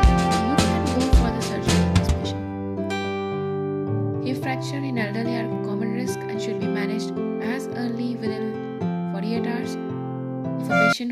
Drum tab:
SD |ooo-o-ooo-o-o---|----------------|----------------|----------------|
T2 |--------------o-|----------------|----------------|----------------|
FT |---------------o|----------------|----------------|----------------|
BD |o-------o-------|----------------|----------------|----------------|

SD |----------------|
T2 |----------------|
FT |----------------|
BD |----------------|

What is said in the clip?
you can go for the surgery in this patient hip fracture in elderly are common risk and should be managed as early within 48 hours if a patient